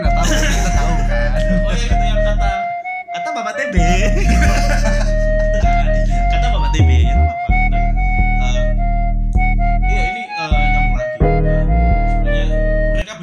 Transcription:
<<
  \new Staff \with { instrumentName = "Flute" } { \time 4/4 \key ees \minor \tempo 4 = 129 f''8 ees''8 f''4~ f''16 d''8 ees''4~ ees''16 | f''8 ees''8 f''4 ges''8 f''4 d''8 | f''8 ees''8 f''4~ f''16 d''8 ees''4~ ees''16 | f''8 ees''8 f''4 bes''8 ges''8 f''4 |
ges''8 f''8 ges''4~ ges''16 ees''8 f''4~ f''16 | ges''8 f''8 ges''4 aes''8 ges''4 ees''8 | f''8 ees''8 f''4~ f''16 d''8 ees''4~ ees''16 | }
  \new Staff \with { instrumentName = "Felt piano" } { \time 4/4 \key ees \minor r1 | r1 | r1 | r1 |
r1 | r1 | <ees ees' aes' ces''>1 | }
  \new Staff \with { instrumentName = "808-style bass" } { \clef bass \time 4/4 \key ees \minor ees,,4 ges,,16 ees,,16 ees,,2~ ees,,8 | ees,,4 ges,,16 r2 r8. | ees,,4 bes,,8 ees,,2~ ees,,8 | ees,,4~ ees,,16 ges,,4~ ges,,16 ees,8 f,,16 ees,16 r8 |
ees,,4 ges,,16 ees,,16 ees,,2~ ees,,8 | ees,,4 ges,,16 ees,,16 r4 ees,,4 r8 | ees,,4 bes,,8 ees,,2~ ees,,8 | }
>>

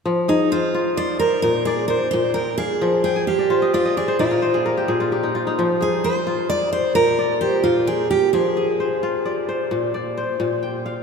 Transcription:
<<
  \new Staff \with { instrumentName = "Kora" } { \time 12/8 \key f \dorian \tempo 4. = 87 r8 aes'8 c''4 d''8 c''4 d''8 c''4 g''8 f''8~ | f''8 g''16 aes''16 f''16 d''16 c''16 ees''16 d''16 ees''16 d''16 c''16 d''16 bes'16 c''16 aes'16 bes'16 g'16 aes'16 f'16 g'16 ees'16 f'16 ees'16~ | ees'16 r16 aes'8 c''4 d''8 c''4 d''8 c''4 g''8 f''8~ | f''8 aes'8 c''4 d''8 c''4 d''8 c''4 g''8 f''8 | }
  \new Staff \with { instrumentName = "Kora" } { \clef bass \time 12/8 \key f \dorian f4 r8 f'4 r8 bes,4 r8 bes,4 r8 | f4 r8 f'4 r8 bes,4 r8 bes,4 r8 | f4 r8 f'4 r8 bes,4 r8 bes,4 r8 | f4 r8 f'4 r8 bes,4 r8 bes,4 r8 | }
  \new Staff \with { instrumentName = "Steel-string acoustic guitar" } { \time 12/8 \key f \dorian r8 ees'8 f'4 c''8 bes'8 bes'8 aes'8 bes'8 c''8 bes'8 aes'8~ | aes'8 aes'8 g'4 f'8 aes'8 f'4. r4. | r8 aes'8 c''4 d''8 c''8 bes'4 g'8 f'8 aes'8 g'8 | aes'2. r2. | }
>>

